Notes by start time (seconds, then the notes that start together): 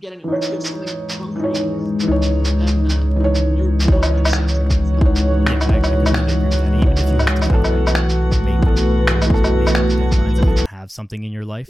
0.24 E3 D#4
0.28 E3 G#3 D#4 C#5
0.42 shaker
0.64 shaker
0.87 shaker
1.09 shaker
1.36 E3 D#4
1.44 C#5
1.55 shaker
2.00 E3, shaker
2.07 C#2 D#4
2.11 C#5
2.22 shaker
2.45 shaker
2.67 shaker
2.90 shaker
3.16 E3 D#4
3.24 C#5
3.35 shaker
3.80 E3, shaker
3.88 C#2 E3 G#3 D#4 F#4 C#5 F#5, kick
4.03 low woodblock, shaker
4.25 low woodblock, shaker
4.33 finger snap
4.48 shaker
4.70 kick, shaker
4.97 E3, kick
5.01 D#4 C#5
5.16 shaker
5.46 finger snap
5.61 low woodblock, shaker
5.65 E3, kick
5.69 D#4
5.73 C#5
5.84 low woodblock, shaker
6.06 low woodblock, shaker
6.14 finger snap
6.29 shaker
6.51 shaker
6.78 E3 D#4, kick
6.86 C#5
6.97 shaker
7.19 low woodblock, shaker
7.27 finger snap
7.42 low woodblock, shaker
7.46 E3 B3
7.50 B1 A3 F#4 B4, kick
7.54 A4
7.64 low woodblock, shaker
7.87 low woodblock, shaker
7.95 finger snap
8.09 shaker
8.32 kick, shaker
8.59 E3 B3, kick
8.66 A4
8.77 shaker
9.07 finger snap
9.22 low woodblock, shaker
9.26 E3 B3
9.30 A4, kick
9.44 low woodblock, shaker
9.67 low woodblock, shaker
9.75 finger snap
9.89 shaker
10.12 kick, shaker
10.39 E3 B3, kick
10.47 A4
10.57 shaker